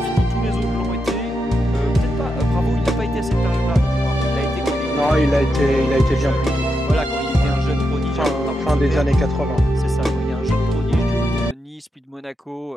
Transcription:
Already playing: A#1 A#2 D3 F3 A3 A#3 D4 F4 G4 A4 G5 A5
0.17 A#1 A#2 D#3 A#3 D4 G4 C6, kick, ride
0.41 A#3
0.62 A#3, ride
0.85 A#3, ride
1.06 A#3 G4 A#5, snare, ride
1.29 A#3
1.51 A#1 A#3 C4, ride
1.74 A#3 D4, snare
1.95 D#3 G4 A5, kick, ride
2.19 A#3
2.40 A#1 A#3 G4, ride
2.65 A#3
2.85 A#3 D4, snare, ride
3.09 A#3
3.31 A#1 A#3 C5 C6, ride
3.53 A#3, ride
3.75 C2 C3 E3 A#3 C4 D5 G5 D6, kick, ride
3.98 G4
4.20 A#3 A#4, ride
4.42 G4, ride
4.64 C4 G4 D5 A#5 D6, snare, ride
4.87 A#4
5.09 C2 C4 G4, ride
5.32 A#4, snare
5.53 E3 G4 C5 C6, ride
5.76 A#4
5.99 C2 G4, kick, ride
6.21 A#4
6.43 C4 E5 E6, snare, ride
6.66 A#4
6.89 A#3 G4 F5 F6, kick, ride
7.11 A#4, ride
7.34 C2 C3 F3 A3 C4 G4 D6, kick, ride
7.57 G4
7.78 A3 A4, ride
8.01 G4, ride
8.23 C4 F4 C6, snare, ride
8.45 G4 A4
8.67 C2 C4 G4, ride
8.89 A4
8.93 snare
9.12 F3 G4 A5, kick, ride
9.35 A4
9.56 C2 G4, kick, ride
9.78 A4
10.02 C4, snare, ride
10.24 A4
10.46 A1 A3 G4 C5 C6, ride
10.69 A4, ride
10.91 A#1 A#2 D3 A#3 A#5, kick, ride
10.95 D5 D6
11.14 F4
11.36 A3 A#3, ride

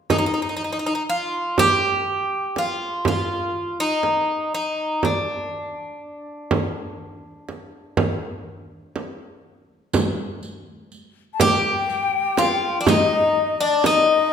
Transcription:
0.10 D#4, frame drum
0.18 D#4
0.26 D#4
0.34 D#4
0.42 D#4
0.49 D#4
0.56 D#4
0.64 D#4
0.72 D#4
0.79 D#4
0.86 D#4
0.95 D#4
1.10 F4
1.58 G4, frame drum
2.56 F4, frame drum
3.05 F4, frame drum
3.80 D#4
4.03 frame drum
4.54 D#4
5.03 D4, frame drum
6.51 frame drum
7.49 frame drum
7.97 frame drum
8.96 frame drum
9.93 riq, frame drum
10.43 riq
10.92 riq
11.34 A5
11.40 G4 G5, riq, frame drum
11.89 riq
12.37 F4, riq, frame drum
12.81 D4
12.86 D#4 D#5, riq, frame drum
13.60 D4 D5
13.84 D#4 D#5, riq, frame drum

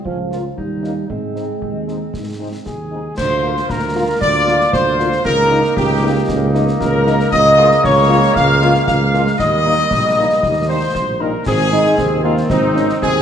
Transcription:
0.05 C#2 F3 C#4, concert bass drum
0.31 A#3 C#4 F4 A#4, snare
0.57 D#2 G3 D#4, concert bass drum
0.83 A#3 C#4 D#4 A#4, snare
1.10 G#2 G#3 C4, concert bass drum
1.35 G#3 C4 D#4 C5, snare
1.62 D#2, concert bass drum
1.87 G#3 C4 D#4 C5, snare
2.14 G#2, concert bass drum, snare
2.39 G#3 C4 D#4 C5
2.64 D#2 G#4 G#5, concert bass drum, snare
2.91 G#3 C4 D#4 C5
3.17 D2 A#3 F4 C5 C6, concert bass drum, snare, crash
3.43 A#3 F4
3.57 snare
3.69 D2 A#4 A#5, concert bass drum, snare
3.95 A#3 F4
4.20 D2 D5 D6, concert bass drum, snare
4.47 A#3 F4, snare
4.61 snare
4.73 D2 C5 C6, concert bass drum, snare
4.99 A#3 F4, snare
5.12 snare
5.25 C#2 A#3 D#4 A#4 A#5, concert bass drum, snare, crash
5.51 A#3 D#4
5.64 snare
5.77 C#2 G4 G5, concert bass drum, snare
6.03 A#3 D#4
6.28 C#2, concert bass drum, snare
6.55 A#3 D#4, snare
6.68 snare
6.80 C#2 A#4 A#5, concert bass drum, snare
7.07 A#3 D#4, snare
7.20 snare
7.31 C#2 G#3 A#3 D#5 D#6, concert bass drum, snare, crash
7.58 G#3 A#3 F4
7.71 snare
7.84 C#2 C#5 C#6, concert bass drum, snare
8.10 G#3 A#3 F4
8.35 C#2 F5 F6, concert bass drum, snare
8.62 G#3 A#3 F4, snare
8.75 snare
8.86 C#2 F5 F6, concert bass drum, snare
9.14 G#3 A#3 F4, snare
9.27 snare
9.38 D#2 G3 A#3 D#5 D#6, concert bass drum, snare, crash
9.66 G3 A#3 D#4
9.78 snare
9.91 A#1, concert bass drum, snare
10.17 G3 A#3 D#4
10.43 D#2, concert bass drum, snare
10.68 G3 A#3 D#4 C5 C6
10.95 A#1, concert bass drum, snare
11.20 G3 A#3 D#4 A#4 A#5
11.46 G#1 D#3 C4 G#4 G#5, concert bass drum, snare, crash
11.72 G#3 C4 D#4, snare
11.85 snare
11.98 D#2 C4, concert bass drum, snare
12.24 G#3 A#3 C4 D#4 F4 F5
12.37 snare
12.49 G#1 C4 D#4 D#5, concert bass drum, snare
12.76 G#3 C4 C#4 D#4, snare
12.89 snare
13.01 D#2 C4 G#4 G#5, concert bass drum, snare
13.15 snare

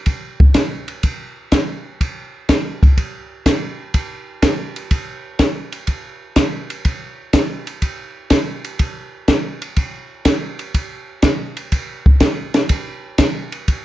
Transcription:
0.06 kick, ride
0.40 kick
0.54 kick, snare, hi-hat pedal, ride
0.88 ride
1.03 kick, ride
1.52 kick, snare, hi-hat pedal, ride
2.01 kick, ride
2.49 kick, snare, hi-hat pedal, ride
2.83 kick, ride
2.97 kick, ride
3.46 kick, snare, hi-hat pedal, ride
3.94 kick, ride
4.42 kick, snare, hi-hat pedal, ride
4.76 ride
4.91 kick, ride
5.39 kick, snare, hi-hat pedal, ride
5.72 ride
5.87 kick, ride
6.36 kick, snare, hi-hat pedal, ride
6.70 ride
6.85 kick, ride
7.33 kick, snare, hi-hat pedal, ride
7.67 ride
7.82 kick, ride
8.30 kick, snare, hi-hat pedal, ride
8.64 ride
8.79 kick, ride
9.28 kick, snare, hi-hat pedal, ride
9.62 ride
9.76 kick, ride
10.25 kick, snare, hi-hat pedal, ride
10.59 ride
10.74 kick, ride
11.22 kick, snare, hi-hat pedal, ride
11.57 ride
11.72 kick, ride
12.06 kick
12.20 kick, snare, hi-hat pedal, ride
12.54 snare, ride
12.69 kick, ride
13.18 kick, snare, hi-hat pedal, ride
13.52 ride
13.68 kick, ride

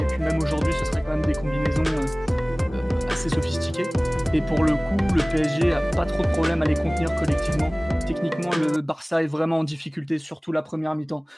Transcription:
Already playing: F3 C4 G4 A4
0.00 C2 C5
0.09 closed hi-hat
0.20 E5
0.30 closed hi-hat
0.40 D5, closed hi-hat
0.51 closed hi-hat
0.58 F1 C5, kick, closed hi-hat
0.65 closed hi-hat
0.72 closed hi-hat
0.79 F1, closed hi-hat
0.86 closed hi-hat
0.93 F1 E5, kick, closed hi-hat
1.03 D5
1.13 C2
1.24 F1, kick
1.34 closed hi-hat
1.44 C5
1.66 F1, kick, cross-stick
1.76 kick, closed hi-hat
1.86 A4, snare, clap, closed hi-hat
1.97 closed hi-hat
2.02 closed hi-hat
2.07 closed hi-hat, open hi-hat
2.12 closed hi-hat
2.28 E1 B2 E3 B3 B4, kick, closed hi-hat
2.38 cross-stick
2.49 E3
2.58 B1 C5, kick, closed hi-hat
2.70 G3 B4
2.90 E1 B3, kick
3.01 closed hi-hat
3.11 B4, snare, clap
3.32 E2 B2 B4, kick, cross-stick
3.43 closed hi-hat
3.52 E3 D5
3.63 closed hi-hat
3.74 C5, closed hi-hat
3.84 closed hi-hat
3.91 E1 B2, kick, closed hi-hat
3.95 B4, closed hi-hat
4.05 closed hi-hat
4.12 E1 E3, closed hi-hat
4.19 closed hi-hat
4.26 E1 E5, kick, closed hi-hat
4.36 G3 E5
4.57 E1 B3, kick
4.68 cross-stick, closed hi-hat
4.78 B4
4.88 E2
4.98 E1 B2 G5, kick, cross-stick
5.09 kick, closed hi-hat
5.19 E3 E5, snare, clap, closed hi-hat
5.30 closed hi-hat
5.37 E5, closed hi-hat
5.44 closed hi-hat
5.61 G1 D3 F3 D4 G4 B4 D5, kick, closed hi-hat
5.72 cross-stick
5.82 F3
5.93 G1 E5, kick, closed hi-hat
6.03 G3 D5
6.24 D2 B3, kick
6.34 closed hi-hat
6.45 D4, snare, clap
6.65 D2 D3 D5, kick, cross-stick
6.76 closed hi-hat
6.86 F3 F5
6.97 closed hi-hat
7.07 E5, closed hi-hat
7.18 closed hi-hat
7.25 G1 D3, kick, closed hi-hat
7.29 D5, closed hi-hat
7.38 closed hi-hat
7.45 G1 F3, closed hi-hat
7.52 closed hi-hat
7.59 G1 F5, kick, closed hi-hat
7.70 G3 E5
7.80 D2
7.90 G1 B3, kick
8.01 closed hi-hat
8.11 D4 D5
8.32 D3, cross-stick
8.43 closed hi-hat
8.53 F3 B4, snare, clap, closed hi-hat
8.63 closed hi-hat
8.69 closed hi-hat

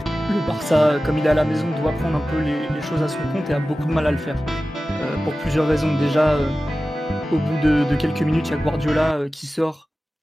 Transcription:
Already playing: E5
0.05 A1 C3 E3 G3 B3 E4 G4 A4 C5 G5 A5
0.19 muted clean electric guitar stroke
0.32 E4 G4 C5
0.47 A2 E4 G4 D5
0.61 C3 E3 G3 B3 D4, muted fingered electric bass stroke
0.74 A2, muted clean electric guitar stroke
0.88 C4 E4 G4 C5
1.03 B1, muted clean electric guitar stroke
1.16 C3 E3 G3 D4, muted clean electric guitar stroke
1.31 A1, muted clean electric guitar stroke
1.44 A2
1.59 muted clean electric guitar stroke
1.71 C3 E3 G3 A3 B3, muted clean electric guitar stroke
1.86 A1 E4 G4 D5
1.99 D2 C3 E3 F#3 B3 C4 F#4 B4 F#5
2.13 C#2, muted clean electric guitar stroke
2.27 D2 C4 F#4 B4
2.41 muted clean electric guitar stroke
2.54 C4 F#4 B4
2.69 D3 C4 F#4 B4
2.81 C3 E3 F#3 D4 E4, muted fingered electric bass stroke
2.96 D3, muted clean electric guitar stroke
3.10 C4 F#4 B4
3.24 C3, muted clean electric guitar stroke
3.36 C3 E3 F#3 B3, muted clean electric guitar stroke
3.44 C4
3.51 D3 C4 F#4 B4
3.64 muted clean electric guitar stroke
3.78 D3, muted clean electric guitar stroke
3.91 D2 C3 E3 F#3 B3, muted clean electric guitar stroke
4.06 E2 C4 F#4 B4
4.19 C4 F#4 B4
4.33 C2, muted clean electric guitar stroke
4.46 G1 D3 E3 A3 B3 E4 G4 B4 G5 D6
4.61 muted clean electric guitar stroke
4.74 D4 E4 G4 B4 D5
4.89 G2 E4 G4 D5 E5
5.01 D3 E3 A3 B3 D4, muted fingered electric bass stroke
5.17 G2, muted clean electric guitar stroke
5.30 E4 G4 B4
5.44 G1, muted clean electric guitar stroke
5.57 D3 E3 A3 B3 E4, muted clean electric guitar stroke
5.71 G1 C4 C5, muted clean electric guitar stroke
5.85 G2
5.99 B3 B4, muted clean electric guitar stroke
6.11 D3 E3 A3 D4
6.26 G1 E4 G4 D5
6.39 F1 E4 G4 B4
6.54 F#1, muted clean electric guitar stroke
6.66 G1 D3 E3 A3 B3 E4 G4 B4
6.82 muted clean electric guitar stroke
6.95 E4 G4 B4
7.09 G2 E4 G4 B4
7.22 D3 E3 A3 B3, muted fingered electric bass stroke
7.38 G2, muted clean electric guitar stroke
7.50 B3 E4 G4 B4
7.65 G1, muted clean electric guitar stroke
7.77 D3 E3 A3 B3, muted clean electric guitar stroke
7.92 G1 E4 G4 B4
8.05 G2, muted clean electric guitar stroke
8.20 muted clean electric guitar stroke
8.32 E2 D3 E3 A3 B3, muted clean electric guitar stroke
8.48 E4 G4 B4
8.60 G#1 E4 G4 B4
8.75 muted clean electric guitar stroke
8.87 A1 C3 E3 G3 B3 C4 E4 G4 A4 E5 A5
9.02 muted clean electric guitar stroke

